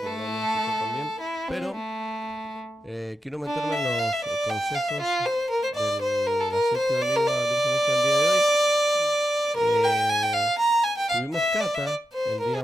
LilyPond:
\new Staff \with { instrumentName = "Violin" } { \time 12/8 \key a \minor \tempo 4. = 78 << { a'2 e'8 c'8 a4. r4. | \key d \minor d'8 e''8 f''16 e''16 d''8 g''8 f''16 e''16 f'8 c''8 bes'16 c''16 d''8 c''8 bes'16 a'16 | bes'8 c''8 d''16 bes'16 d''1~ d''8 | bes'8 g''8 gis''16 g''16 f''8 bes''8 gis''16 g''16 f''8 e''8 d''16 e''16 d''8 c''8 bes'16 gis'16 | } \\ { a4. r1 r8 | r1. | r1. | r1. | } >> }